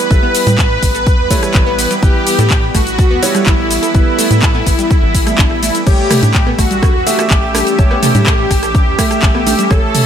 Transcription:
Already playing: E3 G3 B3 B4 B5
0.10 A1 G3 E4 A4 B4 A5, kick, closed hi-hat, shaker
0.23 B3 B4
0.35 B3 B4, open hi-hat, ride, shaker
0.47 A2 G3 G4, closed hi-hat, shaker
0.58 kick, clap, closed hi-hat, shaker
0.83 A1, kick, open hi-hat, ride, shaker
0.95 A4 A5, closed hi-hat, shaker
1.07 kick, closed hi-hat, shaker
1.19 E2
1.31 G3 A3 E4 A4 C#5, kick, open hi-hat, ride, shaker
1.43 cross-stick, closed hi-hat, shaker
1.54 A1 A4 A5, kick, clap, closed hi-hat, shaker
1.67 B3 B4
1.79 B3 B4, open hi-hat, ride, shaker
1.91 G3 G4, closed hi-hat, shaker
2.03 A1 G3 E4 G4 A4 B4, kick, closed hi-hat, shaker
2.27 open hi-hat, ride, shaker
2.39 A2 A4 A5, closed hi-hat, shaker
2.50 kick, clap, closed hi-hat, shaker
2.75 A1 A3 F#4 A4, kick, cross-stick, open hi-hat, ride, shaker
2.87 closed hi-hat, shaker
2.99 A4 A5, kick, closed hi-hat, shaker
3.11 E2 B3 B4
3.23 G3 B3 E4 B4 C#5, open hi-hat, ride, shaker
3.35 G3 G4, cross-stick, closed hi-hat, shaker
3.46 A1 E4, kick, clap, closed hi-hat, shaker
3.71 open hi-hat, ride, shaker
3.83 A4 A5, closed hi-hat, shaker
3.95 A1 G3 E4 B4, kick, closed hi-hat, shaker
4.19 A3 A4, open hi-hat, ride, shaker
4.31 A2, closed hi-hat, shaker
4.42 A4 A5, kick, clap, closed hi-hat, shaker
4.55 B3 B4
4.67 A1 B3 B4, kick, open hi-hat, ride, shaker
4.79 G3 G4, closed hi-hat, shaker
4.91 kick, closed hi-hat, shaker
5.03 A1
5.15 kick, open hi-hat, ride, shaker
5.27 A3 A4, cross-stick, closed hi-hat, shaker
5.38 A1 D4 D5, kick, clap, closed hi-hat, shaker
5.51 cross-stick
5.63 A3 A4, open hi-hat, ride, shaker
5.75 closed hi-hat, shaker
5.87 A1 G3 A3 C#4 G4 C#5 E6, kick, closed hi-hat, crash, shaker
6.11 A3 A4, cross-stick, mid tom, open hi-hat, ride, shaker
6.23 A2, closed hi-hat, high conga, shaker
6.34 A4 A5, kick, clap, closed hi-hat, shaker
6.47 B3 B4, cross-stick
6.59 A1 A3 F#4 A4, kick, cross-stick, open hi-hat, ride, shaker
6.71 G3 G4, closed hi-hat, shaker
6.83 kick, cross-stick, closed hi-hat, high conga, shaker
6.95 E2
7.07 A3 G4 E5, open hi-hat, ride, shaker
7.19 A4 A5, cross-stick, closed hi-hat, shaker
7.30 A1 G4, kick, clap, closed hi-hat, shaker
7.55 A3 A4, cross-stick, open hi-hat, ride, high conga, shaker
7.67 closed hi-hat, shaker
7.79 A1 A3 G4 A4 C#5 A5, kick, closed hi-hat, shaker
7.91 B3 B4, cross-stick
8.03 A3 A4, mid tom, open hi-hat, ride, shaker
8.15 A2 G3 G4, closed hi-hat, high conga, shaker
8.26 kick, cross-stick, clap, closed hi-hat, shaker
8.51 A1, kick, cross-stick, open hi-hat, ride, shaker
8.63 A4 A5, cross-stick, closed hi-hat, shaker
8.75 kick, closed hi-hat, high conga, shaker
8.87 E2
8.99 A3 G4 A4 E5, kick, cross-stick, open hi-hat, ride, shaker
9.11 cross-stick, closed hi-hat, shaker
9.22 A1 A4 A5, kick, clap, closed hi-hat, shaker
9.35 B3 B4, cross-stick
9.47 A3 A4, open hi-hat, ride, high conga, shaker
9.59 G3 G4, closed hi-hat, shaker
9.71 A1 A3 G4 A4 C#5 F#5, kick, cross-stick, closed hi-hat, shaker
9.95 mid tom, open hi-hat, ride, shaker

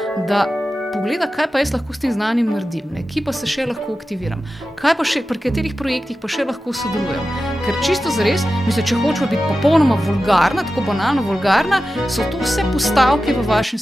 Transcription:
Already playing: A3 G4 E5
0.06 C#5
0.28 D3 F#4 D5 F#5
0.74 F#5
1.17 F#5
1.63 D2
2.06 D4 F#4 A4
2.49 D4 F#4 A4
2.92 F#1 F#2
3.34 D4 A4 D5
3.77 D4 A4 D5
4.21 A1 A2
4.63 E4 A4 C#5
5.05 E4 A4 C#5
5.47 C#2
5.90 E4 A4 E5
6.33 E4 A4 E5
6.74 E1 E2 B3 B4 B5
6.96 C#4 C#5 G#5
7.18 B3 B4 B5
7.38 C#4 C#5 G#5
7.60 B3 B4 B5
7.81 C#4 C#5 G#5
8.03 F#1 F#2 A#3 A#4 A#5
8.24 C#4 C#5 F#5
8.45 A#3 A#4 A#5
8.66 C#4 C#5 F#5
8.87 A#3 A#4 A#5
9.10 C#4 C#5 F#5
9.30 G1 G2 D#4 A#4 C#5
9.51 C#4 G4 D#5
9.74 D#4 A#4 C#5
9.96 C#4 G4 D#5
10.17 G#1 G#2 G#3 B4 G#5
10.39 B3 G#4 D#5
10.61 F#1 F#2 A#3 A#4 A#5
10.83 C#4 C#5 F#5
11.07 A#3 A#4 A#5
11.28 C#4 C#5 F#5
11.52 A#3 A#4 A#5
11.74 C#4 C#5 F#5
11.95 B1 B3 D#4 F#4 B4 F#5
12.18 C#4 D#4 B4 C#5 F#5
12.39 B1 D#3 B3 D#4 B4 F#5
12.61 F#3 D#4 F#4 B4 F#5
12.83 B1 D#3 G#3 D#4 G#4 B4 F#5
13.04 D#4 B4 F#5
13.25 A#1 A#3 E4 A#4 C#5 F#5
13.37 G#3 G#4
13.47 F#3 E4 F#4 C#5 F#5

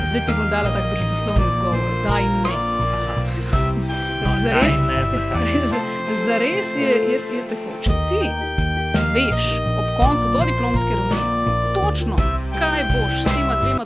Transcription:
Already playing: D#2 D#3 A#3 D#4 G5
0.11 A#3 D#4 G4
0.28 D#2 D#3 G3 A#3 D#4 G4 F5, cross-stick, closed hi-hat
0.63 A#1 G3 A#3 D#4 G4 D#5, closed hi-hat
0.81 A#3 D#4 G4
1.00 A1 D#4, closed hi-hat
1.18 A#3 D#4 G4
1.36 A#1 A#2 D3 F3 A#3 C4 F4 D5, kick, closed hi-hat
1.71 A#1 D3 F3 A#3 C4 F4 C5, closed hi-hat
1.90 F3 A#3 C4 F4
2.08 A#1 A#3 A#4, kick, closed hi-hat
2.26 F3 A#3 C4 F4
2.44 A#2 D3 F3 A#3 C4 F4 D5, cross-stick, closed hi-hat
2.80 A#1 F3 A#3, closed hi-hat
2.84 C4 F4
3.00 F3 A#3 C4 F4
3.17 B1 C4, closed hi-hat
3.37 F3 A#3 C4 F4
3.53 C2 C3 G3 C4 E4 E5, kick, closed hi-hat
3.57 G4
3.89 E3 G3 C4 G5, closed hi-hat
3.93 E4 G4
4.09 C4 E4 G4
4.25 C2 G3, kick, closed hi-hat
4.44 C4 E4 G4
4.61 C2 C3 G3 C4 E4 G4 E5, snare, closed hi-hat
4.97 G1 G3 C4 E4, closed hi-hat
5.01 G4
5.16 C4 E4 G4
5.34 E2 C4 D5, closed hi-hat
5.52 C4 E4 G4
5.70 F2 C3 F3 A3 C4 F4 A4 C5
6.05 C3 F3 A3 C4 A4
6.25 F3 A3 C4 A4
6.42 A3
6.61 F3 A3 C4 A4
6.77 F2 C3 F3 A3 C4 F4 A4
7.14 F3 A3 C4 A4
7.34 F3 A3 C4 A4
7.50 C4
7.70 F3 A3 C4 A4
7.86 D#2 D#3 A#3 D#4 D#5, kick, closed hi-hat
7.90 G4
8.22 D#3 A#3 D#4 G4 G5, closed hi-hat
8.41 A#3 D#4 G4
8.58 D#2, kick, closed hi-hat
8.77 A#3 D#4 G4
8.93 D#2 D#3 A#3 D#4 G4 F5, snare, closed hi-hat
9.30 A#1 D#3 A#3 D#4 G4 D#5, closed hi-hat
9.48 A#3 D#4 G4
9.66 A#1, closed hi-hat
9.84 A#3 D#4 G4
10.02 A#1 A#2 D3 F3 A#3 C4 F4 D5, kick, closed hi-hat
10.38 A#1 F3 A#3 C4 F4 C5, closed hi-hat
10.57 F3 A#3 C4 F4
10.74 A#1 A#4, kick, closed hi-hat
10.93 F3 A#3 C4 F4
11.10 A#2 D3 F3 A#3 C4 F4 D5, snare, closed hi-hat
11.46 A#1 F3 A#3 C4 F4, closed hi-hat
11.63 F3 A#3 C4 F4
11.82 D2, closed hi-hat
12.00 F3 A#3 C4 F4
12.18 C2 C3 G3 C4 E4 G4 E5, kick, closed hi-hat
12.53 E3 G3 C4 E4 G4 G5, closed hi-hat
12.71 C4 E4 G4
12.90 C2 G3, kick, closed hi-hat
13.07 C4 E4 G4
13.24 C2 C3 G3 C4 E4 G4 C5 E5, snare, closed hi-hat
13.61 G1 G3 C4 E4 G4, closed hi-hat

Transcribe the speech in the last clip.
Zdaj ti bom dala tak družboslovni odgovor, da in ne. No, Zares, ne, zares je, je, je tako. Če ti veš ob koncu do diplomske ravni, točno, kaj boš s tema dvema